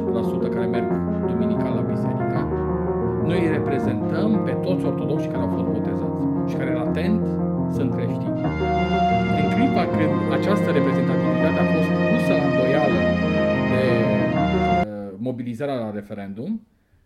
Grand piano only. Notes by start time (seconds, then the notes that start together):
Already playing: F#2 G#3 A#3
0.07 F#3
0.23 F3
0.41 A#3
0.57 F#3
0.74 F4
0.90 F2
1.07 G#3
1.23 F#3
1.40 G#3
1.56 C3
1.71 A#2
1.88 G#3
2.03 C3
2.20 F4
2.35 D#2
2.51 F#3
2.68 F3
2.87 F#3
3.01 A#2
3.20 G#2
3.35 F#3
3.51 A#2
3.66 F4
3.83 G#2
4.01 F3
4.17 D#3
4.34 F3
4.49 D#3
4.67 C#3
4.84 F3
5.00 D#3
5.16 D#4
5.34 F#2
5.51 F3
5.67 D#3
5.84 F3
6.02 D#3
6.19 C#3
6.36 F3
6.53 D#3
6.69 D#4
6.86 F2
7.04 F3
7.21 D#3
7.39 F3
7.57 C3
7.75 A#2
7.91 F3
8.08 C3
8.26 D#4
8.44 D#2
8.60 F#3
8.77 F3
8.94 F#3
9.10 A#2
9.27 G#2
9.44 F#3
9.61 A#2
9.77 F4
9.93 G#2
10.10 F3
10.26 D#3
10.44 F3
10.61 D#3
10.76 C#3
10.92 F3
11.10 D#3
11.26 D#4
11.40 F#2
11.58 F3
11.75 D#3
11.90 F3
12.08 D#3
12.26 C#3
12.42 F3
12.58 D#3
12.74 D#4
12.91 F2
13.07 F3
13.22 D#3
13.38 F3
13.54 C3
13.70 A#2
13.87 F3
14.03 C3
14.20 D#4
14.36 D#2
14.53 F#3
14.68 F3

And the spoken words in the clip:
care merg duminical la biserică, noi îi reprezentăm pe toți ortodoxii care au fost botezați și care latent sunt creștini. În clipa când această reprezentativitate a fost pusă la îndoială de uh, mobilizarea la referendum,